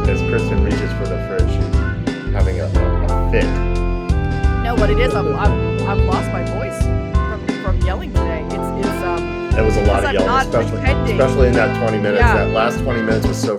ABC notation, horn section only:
X:1
M:4/4
L:1/16
Q:"Swing 16ths" 1/4=89
K:Am
V:1 name="Horn section"
z16 | [C,A,E]3 z12 z | [C,EB]2 z12 z2 | [C,A,E]2 z12 z2 |
[E,CG]2 z12 z2 |]